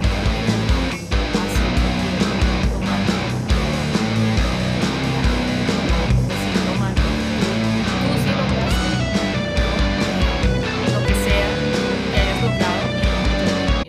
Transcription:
0.02 0.24 G1 medium
0.02 0.23 G2 loud
0.02 kick loud
0.02 open hi-hat medium
0.23 0.65 A1 loud
0.23 0.67 A2 loud
0.23 kick loud
0.23 open hi-hat medium
0.47 snare medium
0.47 open hi-hat medium
0.68 0.89 F1 medium
0.68 0.89 F2 medium
0.68 kick loud
0.68 open hi-hat medium
0.90 muted picked electric bass stroke soft
0.90 muted distorted electric guitar stroke medium
0.90 open hi-hat medium
1.12 1.52 G1 loud
1.12 1.54 G2 loud
1.12 kick loud
1.12 open hi-hat soft
1.33 snare loud
1.33 open hi-hat medium
1.54 1.75 B0 loud
1.54 1.74 B1 loud
1.54 kick loud
1.54 open hi-hat medium
1.75 2.17 B0 medium
1.75 2.18 B1 loud
1.75 kick loud
1.75 open hi-hat medium
1.99 open hi-hat medium
2.18 2.39 C1 medium
2.18 2.39 C2 loud
2.18 snare loud
2.18 open hi-hat medium
2.39 2.61 B0 medium
2.39 2.60 B1 medium
2.39 kick loud
2.39 open hi-hat medium
2.61 2.82 B0 medium
2.61 2.79 B1 medium
2.61 kick loud
2.61 open hi-hat medium
2.83 3.02 G1 loud
2.83 3.04 G2 loud
2.83 open hi-hat medium
3.03 3.25 B0 medium
3.03 3.26 B1 loud
3.07 snare loud
3.07 open hi-hat medium
3.25 3.47 B0 medium
3.25 3.45 B1 medium
3.29 open hi-hat medium
3.49 3.90 D1 medium
3.49 3.92 D2 loud
3.49 kick loud
3.49 open hi-hat medium
3.73 open hi-hat medium
3.92 4.32 A1 medium
3.92 4.35 A2 loud
3.92 snare loud
3.92 open hi-hat medium
4.16 open hi-hat medium
4.37 4.77 B0 loud
4.37 4.79 B1 loud
4.37 kick loud
4.37 open hi-hat medium
4.60 open hi-hat medium
4.80 5.20 C1 medium
4.80 5.22 C2 loud
4.80 snare loud
4.80 open hi-hat medium
5.03 open hi-hat medium
5.23 5.64 B0 medium
5.23 5.66 B1 loud
5.23 kick loud
5.23 open hi-hat medium
5.47 open hi-hat medium
5.65 5.86 C1 medium
5.65 5.87 C2 medium
5.65 snare loud
5.65 open hi-hat medium
5.88 6.08 B0 medium
5.88 6.07 B1 loud
5.88 kick loud
5.88 open hi-hat medium
6.09 6.29 B0 medium
6.09 6.26 B1 medium
6.09 kick medium
6.09 open hi-hat medium
6.30 6.50 G1 loud
6.30 6.52 G2 loud
6.30 open hi-hat medium
6.52 6.72 B0 medium
6.52 6.74 B1 loud
6.52 snare loud
6.52 open hi-hat medium
6.73 6.94 B0 medium
6.73 6.92 B1 medium
6.73 open hi-hat medium
6.96 7.37 D1 medium
6.96 7.39 D2 loud
6.96 kick loud
6.96 open hi-hat medium
7.20 open hi-hat medium
7.38 7.79 A1 medium
7.38 7.82 A2 loud
7.38 open hi-hat medium
7.42 snare loud
7.64 open hi-hat medium
7.81 8.22 B0 loud
7.81 8.25 B1 loud
7.86 snare medium
8.06 high tom medium
8.17 high tom medium
8.26 8.66 C1 medium
8.26 8.69 C2 loud
8.26 mid tom medium
8.49 floor tom loud
8.61 floor tom medium
8.67 8.90 B0 medium
8.67 8.91 B1 loud
8.67 8.98 F#5 medium
8.67 kick loud
8.71 crash loud
8.91 9.11 B0 medium
8.91 9.09 B1 medium
9.01 9.32 E5 medium
9.12 9.32 G1 medium
9.12 9.34 G2 medium
9.12 snare medium
9.12 open hi-hat soft
9.34 9.54 B0 medium
9.34 9.52 B1 medium
9.34 9.97 D5 medium
9.55 9.77 B0 loud
9.55 9.76 B1 loud
9.55 kick loud
9.55 open hi-hat medium
9.76 9.98 G1 medium
9.76 9.98 G2 medium
9.76 kick loud
9.98 10.19 F#1 loud
9.98 10.20 F#2 loud
9.98 10.04 D5 medium
9.98 snare loud
9.98 open hi-hat soft
10.21 10.41 D1 medium
10.21 10.42 D2 medium
10.21 10.42 C#5 medium
10.21 kick loud
10.43 10.62 B0 medium
10.43 10.60 B1 medium
10.43 10.65 B4 medium
10.43 kick loud
10.43 open hi-hat medium
10.63 10.84 B0 medium
10.63 10.85 B1 medium
10.63 10.84 A4 medium
10.83 11.06 B0 medium
10.83 11.03 B1 medium
10.83 11.05 C#5 medium
10.83 open hi-hat medium
10.87 snare loud
11.05 11.28 G1 medium
11.05 11.29 G2 loud
11.05 11.89 B4 medium
11.05 kick loud
11.29 11.70 D1 medium
11.29 11.72 D2 loud
11.29 kick loud
11.29 open hi-hat medium
11.72 12.13 C1 medium
11.72 12.15 C2 medium
11.72 snare loud
11.72 open hi-hat medium
12.14 12.36 B0 medium
12.14 12.38 B1 loud
12.14 12.47 F#5 medium
12.14 kick loud
12.14 open hi-hat medium
12.37 12.58 B0 medium
12.37 12.56 B1 medium
12.47 12.81 E5 medium
12.58 12.79 G1 medium
12.58 12.80 G2 medium
12.58 snare loud
12.58 open hi-hat soft
12.81 13.01 B0 medium
12.81 12.99 B1 medium
12.81 13.44 D5 medium
13.02 13.23 B0 medium
13.02 13.23 B1 loud
13.02 kick loud
13.02 open hi-hat medium
13.25 13.44 G1 loud
13.25 13.46 G2 medium
13.25 kick loud
13.44 13.65 F#1 medium
13.44 13.67 F#2 loud
13.44 13.67 D5 medium
13.44 snare medium
13.44 open hi-hat soft
13.68 13.84 D1 medium
13.68 13.84 D2 medium
13.68 13.84 C#5 medium
13.68 kick loud

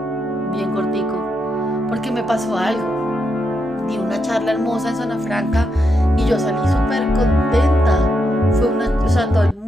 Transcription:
0.00 5.49 D3 medium
0.00 5.49 A3 medium
0.00 0.18 C#4 medium
0.00 1.94 F#4 medium
0.20 1.96 D4 medium
1.98 5.50 C4 medium
1.98 3.74 F4 medium
3.75 5.51 E4 medium
5.53 5.62 D2 loud
5.53 9.05 D3 medium
5.53 9.05 A3 medium
5.53 9.05 C#4 medium
5.53 9.05 F#4 medium
5.75 6.17 D2 medium
6.20 6.29 A1 medium
6.64 6.73 F#2 medium
6.75 6.84 A1 medium
7.09 7.21 D1 medium
7.20 7.29 A1 medium
7.31 7.40 D2 loud
7.53 7.94 D2 loud
7.98 8.07 A1 medium
8.42 8.51 F#2 medium
8.53 8.62 A1 medium
8.86 8.99 D1 medium
8.98 9.07 A1 medium
9.09 9.18 F2 loud
9.09 9.51 F3 medium
9.09 9.51 C4 medium
9.09 9.51 D4 medium
9.09 9.51 A4 loud
9.31 9.51 F2 loud

